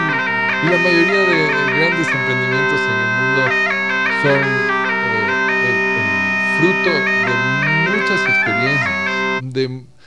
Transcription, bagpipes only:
0.09 0.19 A#4 medium
0.09 0.13 C5 medium
0.19 0.27 C5 medium
0.27 0.49 A#4 medium
0.49 0.67 C5 medium
0.49 0.53 D#5 medium
0.67 0.72 F5 medium
0.71 1.09 D#5 medium
1.09 1.33 D#5 medium
1.09 1.12 F5 medium
1.33 1.49 C#5 medium
1.49 1.68 C5 medium
1.49 1.52 D#5 medium
1.68 1.72 D#5 medium
1.72 1.92 A#4 medium
1.92 2.08 C5 medium
2.08 2.52 C#5 medium
2.08 2.12 D#5 medium
2.52 3.47 C5 medium
3.47 3.66 D#5 loud
3.47 3.50 F5 loud
3.66 3.70 F5 medium
3.70 3.90 C#5 medium
3.90 4.06 C5 medium
4.06 4.26 A#4 medium
4.06 4.10 D#5 medium
4.26 4.35 G#4 medium
4.26 4.30 C5 medium
4.35 4.43 A#4 medium
4.43 4.69 G#4 medium
4.69 4.85 G4 medium
4.85 4.89 C5 medium
4.89 5.29 A#4 medium
5.29 5.48 C5 medium
5.48 6.87 D#5 medium
6.87 7.07 C#5 medium
7.07 7.23 D#5 medium
7.23 7.62 C5 medium
7.23 7.27 F5 medium
7.62 7.67 D#5 medium
7.67 7.86 A#4 medium
7.86 7.93 C5 medium
7.93 8.00 C#5 medium
8.00 8.26 C5 medium
8.26 8.42 G5 medium
8.42 8.67 F5 medium
8.42 8.46 A5 medium
8.66 8.82 D#5 medium
8.82 9.07 C#5 medium
8.82 8.86 F5 medium
9.07 9.41 C5 medium

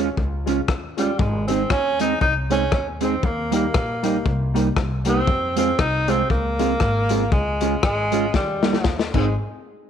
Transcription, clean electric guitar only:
0.17 muted clean electric guitar stroke soft
0.47 0.59 G#3 medium
0.47 0.60 C#4 medium
0.47 0.60 F4 medium
0.98 1.10 G#3 medium
0.98 1.11 C#4 medium
0.98 1.11 F4 medium
1.50 1.61 G#3 medium
1.50 1.62 C4 medium
1.50 1.62 D#4 medium
2.00 2.12 G#3 medium
2.00 2.13 C4 medium
2.00 2.13 D#4 loud
2.22 muted clean electric guitar stroke soft
2.50 2.63 G#3 medium
2.50 2.63 C4 medium
2.50 2.64 D#4 medium
3.01 3.14 G#3 medium
3.01 3.14 C4 medium
3.01 3.15 D#4 medium
3.51 3.64 G3 medium
3.51 3.65 A#3 medium
3.51 3.66 D#4 loud
4.03 4.16 G3 medium
4.03 4.17 A#3 medium
4.03 4.17 D#4 loud
4.25 muted clean electric guitar stroke soft
4.55 4.67 G3 medium
4.55 4.68 A#3 medium
4.55 4.68 D#4 medium
5.06 5.18 G3 medium
5.06 5.19 A#3 medium
5.06 5.20 D#4 medium
5.56 5.69 G#3 medium
5.56 5.70 C4 medium
5.56 5.70 F4 medium
6.08 6.21 G#3 medium
6.08 6.21 C4 medium
6.08 6.21 F4 medium
6.30 muted clean electric guitar stroke soft
6.59 6.72 G#3 medium
6.59 6.72 C4 medium
6.59 6.73 F4 medium
7.10 7.23 G#3 medium
7.10 7.23 C4 medium
7.10 7.24 F4 medium
7.62 7.74 G#3 medium
7.62 7.74 C#4 medium
7.62 7.75 F4 medium
8.12 8.25 G#3 medium
8.12 8.25 C#4 loud
8.12 8.25 F4 loud
8.34 muted clean electric guitar stroke soft
8.63 8.76 G3 medium
8.63 8.76 A#3 medium
8.63 8.77 D#4 medium
9.14 9.27 G#3 medium
9.14 9.28 C4 medium
9.14 9.28 D#4 medium

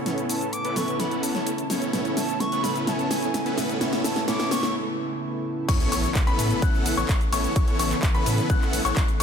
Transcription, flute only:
0.29 0.54 A5 loud
0.53 0.78 D6 loud
0.76 1.01 C#6 loud
1.00 1.25 B5 loud
1.23 1.70 A5 medium
2.17 2.42 A5 loud
2.40 2.65 C#6 loud
2.64 2.87 B5 loud
2.87 2.95 A5 loud
2.93 3.01 G#5 medium
2.99 3.12 A5 loud
3.11 3.58 G#5 medium
4.04 4.26 A5 loud
4.28 4.53 D6 loud
4.51 4.75 C#6 loud

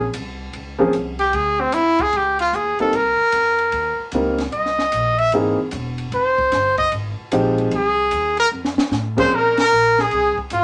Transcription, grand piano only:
0.79 0.92 F3 medium
0.79 0.92 A#3 medium
0.79 0.92 C4 medium
0.79 0.92 C#4 medium
0.79 0.93 G#4 medium
2.80 2.92 G3 medium
2.80 2.92 A#3 medium
2.80 2.92 C4 medium
2.80 2.92 D#4 medium
2.80 2.92 A#4 medium
4.14 4.37 G3 medium
4.14 4.37 A#3 medium
4.14 4.37 C4 medium
4.14 4.37 D#4 medium
4.14 4.38 A#4 medium
5.34 5.57 E3 medium
5.34 5.57 A#3 medium
5.34 5.57 C4 medium
5.34 5.57 D#4 medium
5.34 5.57 G#4 medium
7.32 7.72 F3 medium
7.32 7.72 G#3 medium
7.32 7.72 C4 medium
7.32 7.72 D#4 medium
7.32 7.72 G4 medium
9.17 9.30 F3 medium
9.17 9.30 A#3 medium
9.17 9.30 C4 medium
9.17 9.30 C#4 medium
9.17 9.30 G#4 medium

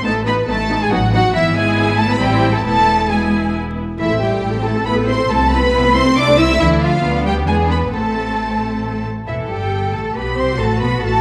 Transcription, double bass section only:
0.04 0.42 A1 medium
0.48 0.86 A1 medium
0.91 1.29 A1 medium
1.33 2.17 G#1 medium
2.21 2.65 A1 medium
2.65 3.77 E1 medium
3.99 4.38 A1 medium
4.43 4.82 A1 medium
4.86 5.25 A1 medium
5.30 5.68 C2 medium
5.74 6.12 C2 medium
6.17 6.55 C2 medium
6.61 7.00 D2 medium
7.03 7.46 D2 medium
7.47 7.92 E2 medium
7.92 9.04 A1 soft
9.27 9.48 E1 soft
9.49 9.93 G1 soft
9.94 10.16 A1 soft
10.16 10.37 B1 medium
10.38 10.59 C2 medium
10.60 10.81 A1 medium
10.81 11.02 B1 medium
11.03 11.20 A1 medium

